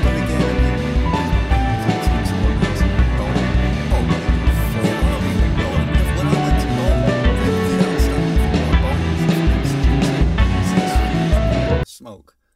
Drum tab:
HH |o-o-o-o-o-o-o-o-|o-o-o-o-o-o-o-o-|o-o-o-o-o-o-o-o-|o-o-o-o-o-o-----|
SD |----o-------o---|----o-------o---|----o--o----o---|----o-------o---|
FT |----------------|----------------|----------------|--------------o-|
BD |o-----o---o---o-|o-----o---o---o-|o-----o---o---o-|o-----o---o-----|

HH |o---o---o---o---|o---o---o---o---|o---o---o---o---|o---o---o-------|
SD |----o--o----o---|----o-------o---|----o-------o---|----o--o----o---|
FT |----------------|----------------|----------------|--------------o-|
BD |o-----o---o---o-|------o---o---o-|------o---o---o-|o-----o---o-----|